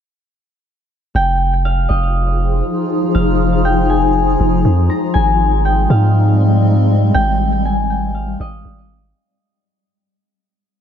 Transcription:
1.15 808-style bass F1, ambient pad F3 D#4 F4 G#4, harp G5
1.65 harp F5
1.89 808-style bass F1, harp D#5
3.15 808-style bass F1, harp F5
3.65 harp G5
3.90 harp G#5
4.40 808-style bass F1
4.65 808-style bass F2
4.90 harp A#5
5.14 808-style bass G#1, ambient pad G3 G#3 C4, harp G#5
5.65 harp G5
5.90 808-style bass G#2, harp F5
7.14 808-style bass G#1, harp G5
7.65 harp G#5
7.90 harp G5
8.15 harp F5
8.40 808-style bass G#1, harp D#5
8.65 808-style bass G#1

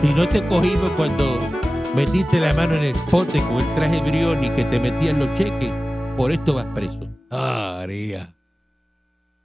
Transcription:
Already playing: fingered electric bass A1, tenor saxophone A3, alto saxophone C#4, accordion C#5 E5 G#5
0.00 clean electric guitar B4
0.08 steel-string acoustic guitar C#4 G#4, muted steel-string acoustic guitar stroke, cross-stick, closed hi-hat, low agogo, shekere
0.19 tenor saxophone B3, alto saxophone D4, clean electric guitar A4, closed hi-hat
0.30 fingered electric bass A1, clean electric guitar G#4, kick, closed hi-hat, high conga, shekere
0.43 clean electric guitar A4
0.50 tenor saxophone C#4, alto saxophone E4, steel-string acoustic guitar G#4, cross-stick, closed hi-hat, low agogo, shekere
0.55 steel-string acoustic guitar A3 C#4, muted conga
0.62 tenor saxophone E4, alto saxophone G#4, clean electric guitar G#4, closed hi-hat, shekere
0.74 fingered electric bass E2, clean electric guitar B4, kick, closed hi-hat, muted conga, shekere
0.86 clean electric guitar A4, cross-stick, low agogo, shekere
0.94 tenor saxophone D4, alto saxophone F#4, closed hi-hat, shekere
0.99 steel-string acoustic guitar A3 C#4 G#4, muted conga, high conga
1.06 fingered electric bass F#2, tenor saxophone C#4, alto saxophone E4, clean electric guitar B4, closed hi-hat, shekere
1.18 fingered electric bass A1, clean electric guitar C#5, kick, cross-stick, closed hi-hat, high conga, low agogo, shekere
1.30 fingered electric bass F#1, clean electric guitar C#5, shekere
1.40 tenor saxophone C#4, steel-string acoustic guitar C#4 G#4, alto saxophone E4, clean electric guitar A4, closed hi-hat, shekere
1.45 steel-string acoustic guitar A3
1.51 tenor saxophone D4, alto saxophone F#4, clean electric guitar A4, closed hi-hat
1.62 fingered electric bass E1, steel-string acoustic guitar E3 B3 E4 F#4, tenor saxophone B3, alto saxophone E4, clean electric guitar F#4, accordion E5 F#5 B5, kick, cross-stick, closed hi-hat, muted conga, low agogo, shekere
1.74 clean electric guitar F#4, shekere
1.84 steel-string acoustic guitar E4 F#4, muted clean electric guitar stroke, cross-stick, closed hi-hat, low agogo, shekere
1.89 steel-string acoustic guitar B3
1.96 clean electric guitar B4, closed hi-hat, shekere
2.06 fingered electric bass C#2, kick, closed hi-hat, high conga, shekere
2.18 clean electric guitar A4, shekere
2.28 steel-string acoustic guitar B3 E4 F#4, closed hi-hat, muted conga, low agogo, shekere
2.40 tenor saxophone B3, alto saxophone D4, clean electric guitar B4, closed hi-hat, shekere
2.50 fingered electric bass B1, steel-string acoustic guitar F#3 B3 D4 F#4, accordion D5, muted clean electric guitar stroke, kick, closed hi-hat, muted conga, low conga, shekere
2.62 cross-stick, low agogo
2.71 steel-string acoustic guitar B3 D4 F#4, clean electric guitar B4, closed hi-hat, high conga, low conga, shekere
2.84 closed hi-hat, shekere
2.93 fingered electric bass B1, clean electric guitar A4, kick, snare, high conga, low agogo, shekere
3.06 clean electric guitar G#4, snare, shekere
3.14 steel-string acoustic guitar B3 D4 F#4, snare, shekere
3.28 clean electric guitar A4, snare, shekere
3.32 steel-string acoustic guitar E3
3.37 fingered electric bass A1, tenor saxophone A3, steel-string acoustic guitar A3, alto saxophone C#4, accordion A4 C#5, kick, snare, muted conga, low agogo, shekere
3.42 clean electric guitar C#5 E5
3.46 steel-string acoustic guitar C#4, clean electric guitar A5
3.53 steel-string acoustic guitar E3 G#4
3.59 fingered electric bass A1, steel-string acoustic guitar A3, tenor saxophone A3, alto saxophone C#4, kick, crash, muted conga, low agogo, shekere
3.64 steel-string acoustic guitar C#4, clean electric guitar C#5 E5
3.72 clean electric guitar A5

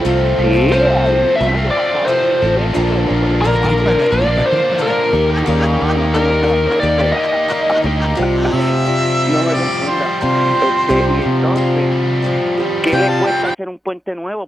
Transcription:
0.01 overdriven electric guitar C3 F3, reed electric piano F4 A4 C5
0.05 fingered electric bass C2, steel-string acoustic guitar C3 F3 C4 F4 A4, overdriven electric guitar A3 C4 F4
0.38 fingered electric bass C2, overdriven electric guitar F3 A3 C4 F4
0.55 overdriven electric guitar A3 C4 F4
0.71 overdriven electric guitar C3 F3 A3 C4 F4, steel-string acoustic guitar C3 F3 C4 F4 A4, lead electric guitar C5
1.05 steel-string acoustic guitar C4 F4 A4
1.22 overdriven electric guitar A3 C4 F4
1.35 lead electric guitar E5
1.40 fingered electric bass C2, steel-string acoustic guitar F3 C4 F4 A4
1.56 overdriven electric guitar A3 C4 F4
1.71 overdriven electric guitar F3 A3, lead electric guitar D5
1.75 overdriven electric guitar C4 F4
1.90 overdriven electric guitar A3 C4 F4
2.05 overdriven electric guitar C3 F3 A3 C4 F4, steel-string acoustic guitar C3 F3, lead electric guitar C5
2.09 steel-string acoustic guitar C4 F4 A4
2.40 fingered electric bass A1, overdriven electric guitar F3 A3 C4 F4, steel-string acoustic guitar F4 A4
2.45 steel-string acoustic guitar C4
2.57 overdriven electric guitar A3 C4 F4
2.74 fingered electric bass A#1, overdriven electric guitar A#2 D3 A#3 D4 F4, steel-string acoustic guitar A#2 D3 F3 A#3 D4 A#4, reed electric piano D4 F4 A#4
3.07 fingered electric bass A#1, overdriven electric guitar D3 A#3 D4 F4
3.24 overdriven electric guitar A#3 D4 F4
3.41 overdriven electric guitar A#2 D3 A#3 D4 F4, steel-string acoustic guitar A#2 D3 F3, lead electric guitar A#4
3.45 steel-string acoustic guitar A#3 D4 A#4
3.77 steel-string acoustic guitar F3 A#3 D4 A#4
3.93 overdriven electric guitar A#3 D4 F4
4.11 fingered electric bass A#1, steel-string acoustic guitar F3 A#3 D4 A#4, lead electric guitar D5
4.27 overdriven electric guitar A#3 D4 F4
4.44 overdriven electric guitar D3 A#3 D4 F4, lead electric guitar C5
4.61 overdriven electric guitar A#3 D4 F4
4.76 overdriven electric guitar A#2 D3 A#3 D4 F4, steel-string acoustic guitar A#2 D3 F3 A#3 D4
4.81 steel-string acoustic guitar A#4, lead electric guitar A#4
5.12 fingered electric bass D#2, overdriven electric guitar D#3 A#3 D#4 G4, steel-string acoustic guitar A#3 D#4 A#4, reed electric piano D#4 G4 A#4
5.29 overdriven electric guitar A#3 D#4 G4
5.45 fingered electric bass D#2, overdriven electric guitar D#3 A#3 D#4 G4, steel-string acoustic guitar D#3 G3 A#3 D#4 A#4
5.80 fingered electric bass D#2, overdriven electric guitar D#3 A#3 D#4 G4
5.97 overdriven electric guitar A#3 D#4 G4
6.14 steel-string acoustic guitar D#3 G3 A#3 D#4 A#4, overdriven electric guitar D#3 A#3 D#4 G4, lead electric guitar A#4
6.46 steel-string acoustic guitar A#3 D#4 A#4
6.65 overdriven electric guitar A#3 D#4 G4
6.80 fingered electric bass D#2, steel-string acoustic guitar G3 A#3 D#4, lead electric guitar D5
6.84 steel-string acoustic guitar A#4
7.00 overdriven electric guitar A#3 D#4 G4
7.12 lead electric guitar D#5
7.17 overdriven electric guitar D#3 A#3 D#4 G4
7.34 overdriven electric guitar A#3 D#4 G4
7.48 steel-string acoustic guitar D#3 G3 A#3 D#4 A#4, overdriven electric guitar D#3 A#3
7.53 overdriven electric guitar D#4 G4
7.82 fingered electric bass D2, overdriven electric guitar D#3 A#3 D#4, steel-string acoustic guitar A#3 D#4 A#4
7.86 overdriven electric guitar G4
8.00 overdriven electric guitar A#3 D#4 G4
8.15 fingered electric bass C2, steel-string acoustic guitar C3 G3 C4 F4 G4, reed electric piano F4 G4 C5
8.20 overdriven electric guitar C3
8.50 fingered electric bass C3, overdriven electric guitar F3, steel-string acoustic guitar C4 F4 G4, harmonica E5
8.85 steel-string acoustic guitar C3 G3 C4 F4 G4, overdriven electric guitar C4
9.22 overdriven electric guitar G3
9.52 overdriven electric guitar F3, steel-string acoustic guitar G3 C4 F4 G4, harmonica D5
9.87 overdriven electric guitar G3, steel-string acoustic guitar C4 F4 G4, harmonica C5
10.21 steel-string acoustic guitar C3 G3 C4 F4 G4, fingered electric bass C3, overdriven electric guitar F4, harmonica C5
10.55 overdriven electric guitar C4, steel-string acoustic guitar C4 F4 G4
10.89 fingered electric bass C2, steel-string acoustic guitar C3 G3 C4 F4 G4, overdriven electric guitar C3, reed electric piano F4 G4 C5
11.22 fingered electric bass C3, overdriven electric guitar F3, steel-string acoustic guitar C4 F4 G4
11.55 steel-string acoustic guitar C3 G3 C4 F4 G4, overdriven electric guitar C4
11.92 overdriven electric guitar G3
12.22 overdriven electric guitar F3, steel-string acoustic guitar G3 C4 F4 G4
12.58 overdriven electric guitar G3, steel-string acoustic guitar C4 F4 G4, reed electric piano F4 G4 C5
12.92 steel-string acoustic guitar C3 G3 C4 F4 G4, fingered electric bass C3, overdriven electric guitar F4, harmonica G5
13.10 harmonica A5
13.26 overdriven electric guitar C4, steel-string acoustic guitar C4 F4 G4, harmonica G5
13.44 harmonica G5

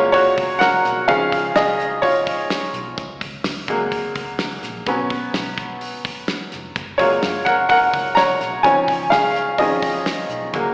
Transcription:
Already playing: fingered electric bass F#1, upright piano F#3 G#3 A#3 C#4 F4 A#4 C#5
0.12 upright piano F#4 C#5, kick, hi-hat pedal, open hi-hat
0.38 fingered electric bass C#2, kick, hi-hat pedal, open hi-hat
0.59 upright piano A#4 F#5, snare, hi-hat pedal, open hi-hat
0.85 fingered electric bass B1, snare, hi-hat pedal, open hi-hat
1.08 fingered electric bass C#2, upright piano D#3 F3 C#4 G#4 F5, kick, hi-hat pedal, open hi-hat
1.32 kick, hi-hat pedal, open hi-hat
1.55 fingered electric bass C#2, upright piano G#4 D#5, snare, hi-hat pedal, open hi-hat
1.80 hi-hat pedal, open hi-hat
2.02 upright piano F4 C#5, kick, hi-hat pedal, open hi-hat
2.27 kick, hi-hat pedal, open hi-hat
2.50 snare, hi-hat pedal, open hi-hat
2.73 fingered electric bass B1, hi-hat pedal, open hi-hat
2.98 fingered electric bass C#2, kick, hi-hat pedal, open hi-hat
3.21 kick, hi-hat pedal, open hi-hat
3.44 fingered electric bass C#2, snare, hi-hat pedal, open hi-hat
3.68 upright piano F#3 G#3 A#3, kick, hi-hat pedal, open hi-hat
3.92 kick, hi-hat pedal, open hi-hat
4.15 fingered electric bass C#2, kick, hi-hat pedal, open hi-hat
4.39 snare, hi-hat pedal, open hi-hat
4.63 fingered electric bass A#1, snare, hi-hat pedal, open hi-hat
4.86 fingered electric bass B1, upright piano F#3 B3 C#4, kick, hi-hat pedal, open hi-hat
5.10 kick, hi-hat pedal, open hi-hat
5.33 fingered electric bass B1, snare, hi-hat pedal, open hi-hat
5.58 kick, hi-hat pedal, open hi-hat
5.81 hi-hat pedal, open hi-hat
6.05 kick, hi-hat pedal, open hi-hat
6.28 snare, hi-hat pedal, open hi-hat
6.52 fingered electric bass F1, snare, hi-hat pedal, open hi-hat
6.75 fingered electric bass F#1, kick, hi-hat pedal, open hi-hat
6.98 upright piano F#3 G#3 A#3 F4 C#5, kick, hi-hat pedal, open hi-hat
7.23 fingered electric bass F#1, snare, hi-hat pedal, open hi-hat
7.45 upright piano A#4 F#5, kick, hi-hat pedal, open hi-hat
7.69 upright piano A#4 F#5, kick, hi-hat pedal, open hi-hat
7.93 fingered electric bass C#2, kick, hi-hat pedal, open hi-hat
8.15 upright piano C#5 A#5, snare, hi-hat pedal, open hi-hat
8.41 fingered electric bass B1, snare, hi-hat pedal, open hi-hat
8.63 fingered electric bass C#2, upright piano D#3 F3 C#4 C#5 G#5, kick, hi-hat pedal, open hi-hat
8.88 kick, hi-hat pedal, open hi-hat
9.10 fingered electric bass C#2, upright piano G#4 F5, snare, hi-hat pedal, open hi-hat
9.35 hi-hat pedal, open hi-hat
9.58 upright piano D#3 F3 C#4 G#4 D#5, kick, hi-hat pedal, open hi-hat
9.82 kick, hi-hat pedal, open hi-hat
10.06 snare, hi-hat pedal, open hi-hat
10.29 fingered electric bass B1, hi-hat pedal, open hi-hat
10.53 fingered electric bass C#2, upright piano F#3 G#3 A#3, kick, hi-hat pedal, open hi-hat

